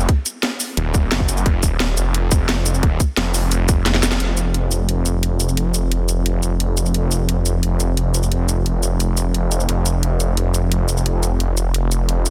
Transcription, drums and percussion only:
0.00 shaker soft
0.09 kick loud
0.09 closed hi-hat medium
0.26 closed hi-hat medium
0.26 shaker medium
0.43 snare loud
0.43 closed hi-hat medium
0.60 open hi-hat medium
0.60 shaker medium
0.77 closed hi-hat medium
0.94 kick loud
0.94 closed hi-hat medium
0.94 shaker medium
1.12 snare loud
1.12 closed hi-hat medium
1.20 kick medium
1.29 closed hi-hat medium
1.29 shaker medium
1.37 shaker soft
1.46 kick loud
1.46 closed hi-hat loud
1.63 kick medium
1.63 closed hi-hat medium
1.63 shaker medium
1.80 snare loud
1.80 closed hi-hat medium
1.97 closed hi-hat medium
1.97 shaker medium
2.14 closed hi-hat medium
2.32 kick loud
2.32 closed hi-hat medium
2.32 shaker medium
2.49 snare loud
2.49 closed hi-hat medium
2.66 closed hi-hat medium
2.66 shaker medium
2.74 shaker soft
2.83 kick loud
2.83 closed hi-hat loud
3.00 kick medium
3.00 closed hi-hat medium
3.00 shaker medium
3.17 snare loud
3.17 closed hi-hat medium
3.34 open hi-hat medium
3.34 shaker medium
3.52 closed hi-hat loud
3.52 shaker soft
3.69 kick loud
3.69 closed hi-hat medium
3.69 shaker medium
3.86 snare medium
3.86 closed hi-hat loud
3.94 snare medium
4.03 snare medium
4.03 closed hi-hat medium
4.03 shaker medium
4.12 snare medium
4.12 shaker soft
4.20 closed hi-hat medium
4.37 closed hi-hat medium
4.37 shaker medium
4.54 closed hi-hat medium
4.72 closed hi-hat medium
4.72 shaker medium
4.89 closed hi-hat loud
5.06 closed hi-hat medium
5.06 shaker medium
5.23 closed hi-hat medium
5.40 closed hi-hat medium
5.40 shaker medium
5.49 shaker soft
5.57 closed hi-hat loud
5.74 closed hi-hat medium
5.74 shaker medium
5.92 closed hi-hat medium
6.09 closed hi-hat medium
6.09 shaker medium
6.26 closed hi-hat medium
6.43 closed hi-hat medium
6.43 shaker medium
6.60 closed hi-hat loud
6.77 closed hi-hat medium
6.77 shaker medium
6.86 shaker soft
6.94 closed hi-hat medium
7.12 closed hi-hat medium
7.12 shaker medium
7.29 closed hi-hat medium
7.46 closed hi-hat medium
7.46 shaker medium
7.63 closed hi-hat medium
7.80 closed hi-hat medium
7.80 shaker medium
7.97 closed hi-hat medium
8.14 closed hi-hat medium
8.14 shaker medium
8.23 shaker soft
8.32 closed hi-hat medium
8.49 closed hi-hat medium
8.49 shaker medium
8.66 closed hi-hat medium
8.83 closed hi-hat medium
8.83 shaker medium
9.00 closed hi-hat medium
9.00 shaker soft
9.17 closed hi-hat medium
9.17 shaker medium
9.34 closed hi-hat medium
9.52 closed hi-hat medium
9.52 shaker medium
9.60 shaker soft
9.69 closed hi-hat medium
9.86 closed hi-hat medium
9.86 shaker medium
10.03 closed hi-hat medium
10.20 closed hi-hat medium
10.20 shaker medium
10.37 closed hi-hat medium
10.54 closed hi-hat medium
10.54 shaker medium
10.72 closed hi-hat medium
10.89 closed hi-hat medium
10.89 shaker medium
10.97 shaker soft
11.06 closed hi-hat medium
11.23 closed hi-hat medium
11.23 shaker medium
11.40 closed hi-hat medium
11.57 closed hi-hat medium
11.57 shaker medium
11.74 closed hi-hat medium
11.92 closed hi-hat medium
11.92 shaker medium
12.09 closed hi-hat medium
12.26 closed hi-hat medium
12.26 shaker medium

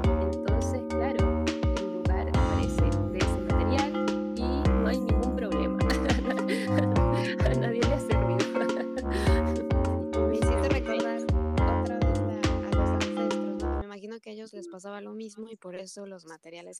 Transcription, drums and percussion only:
0.04 kick loud
0.04 closed hi-hat medium
0.33 closed hi-hat medium
0.48 kick medium
0.62 closed hi-hat medium
0.90 closed hi-hat medium
1.19 kick loud
1.19 closed hi-hat medium
1.48 snare loud
1.48 clap medium
1.48 closed hi-hat medium
1.63 kick loud
1.77 cross-stick medium
1.77 snare medium
1.77 closed hi-hat medium
2.06 kick medium
2.06 closed hi-hat soft
2.34 kick loud
2.34 closed hi-hat medium
2.34 crash loud
2.63 closed hi-hat medium
2.79 kick medium
2.92 closed hi-hat medium
3.21 kick loud
3.21 snare loud
3.21 clap loud
3.21 closed hi-hat medium
3.50 kick loud
3.50 closed hi-hat medium
3.79 snare loud
3.79 clap medium
3.79 closed hi-hat medium
4.08 cross-stick loud
4.08 snare medium
4.08 closed hi-hat medium
4.37 closed hi-hat medium
4.65 kick loud
4.65 closed hi-hat medium
4.94 closed hi-hat medium
5.09 kick medium
5.23 closed hi-hat medium
5.52 closed hi-hat medium
5.81 kick loud
5.81 closed hi-hat medium
6.10 kick loud
6.10 snare loud
6.10 clap medium
6.10 closed hi-hat medium
6.39 cross-stick loud
6.39 closed hi-hat medium
6.67 closed hi-hat soft
6.96 kick loud
6.96 closed hi-hat medium
7.25 closed hi-hat medium
7.40 kick medium
7.54 closed hi-hat medium
7.83 kick loud
7.83 snare loud
7.83 clap loud
7.83 closed hi-hat medium
8.11 kick loud
8.11 closed hi-hat medium
8.40 snare loud
8.40 clap medium
8.40 closed hi-hat medium
8.69 cross-stick loud
8.69 snare medium
8.69 closed hi-hat medium
8.98 closed hi-hat soft
9.27 kick loud
9.27 closed hi-hat medium
9.56 closed hi-hat medium
9.71 kick medium
9.85 cross-stick medium
9.85 closed hi-hat medium
10.14 closed hi-hat medium
10.42 kick loud
10.42 closed hi-hat medium
10.71 kick loud
10.71 snare loud
10.71 clap medium
10.71 closed hi-hat medium
11.00 cross-stick loud
11.00 snare medium
11.00 closed hi-hat medium
11.29 kick loud
11.29 closed hi-hat soft
11.58 kick loud
11.58 closed hi-hat medium
11.86 closed hi-hat medium
12.02 kick medium
12.15 closed hi-hat medium
12.44 kick loud
12.44 snare loud
12.44 clap loud
12.44 closed hi-hat medium
12.73 kick medium
12.73 closed hi-hat medium
13.02 snare loud
13.02 clap medium
13.02 closed hi-hat medium
13.31 cross-stick loud
13.31 snare medium
13.31 closed hi-hat medium
13.60 closed hi-hat soft

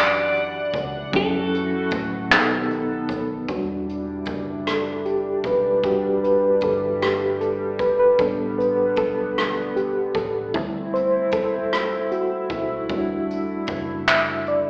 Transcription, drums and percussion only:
0.35 closed hi-hat soft
0.74 kick medium
0.74 closed hi-hat medium
1.13 kick loud
1.13 closed hi-hat medium
1.54 closed hi-hat soft
1.91 kick loud
1.91 closed hi-hat medium
2.32 clap loud
2.32 closed hi-hat medium
2.70 closed hi-hat soft
3.09 kick medium
3.09 closed hi-hat medium
3.48 kick loud
3.48 closed hi-hat medium
3.89 closed hi-hat soft
4.25 kick medium
4.25 closed hi-hat medium
4.67 cross-stick loud
4.67 closed hi-hat medium
5.05 closed hi-hat soft
5.44 kick medium
5.44 closed hi-hat medium
5.83 kick medium
5.83 closed hi-hat medium
6.24 closed hi-hat soft
6.61 kick medium
6.61 closed hi-hat medium
7.02 cross-stick loud
7.02 closed hi-hat medium
7.41 closed hi-hat soft
7.79 kick medium
7.79 closed hi-hat medium
8.19 kick loud
8.19 closed hi-hat medium
8.60 closed hi-hat soft
8.96 kick medium
8.96 closed hi-hat medium
9.38 cross-stick loud
9.38 closed hi-hat medium
9.77 closed hi-hat soft
10.15 kick medium
10.15 closed hi-hat medium
10.54 kick loud
10.54 closed hi-hat medium
10.95 closed hi-hat soft
11.31 kick medium
11.31 closed hi-hat medium
11.72 cross-stick loud
11.72 closed hi-hat medium
12.11 closed hi-hat soft
12.50 kick medium
12.50 closed hi-hat medium
12.89 kick loud
12.89 closed hi-hat medium
13.30 closed hi-hat medium
13.67 kick loud
13.67 closed hi-hat medium
14.08 clap loud
14.08 closed hi-hat medium
14.47 closed hi-hat soft

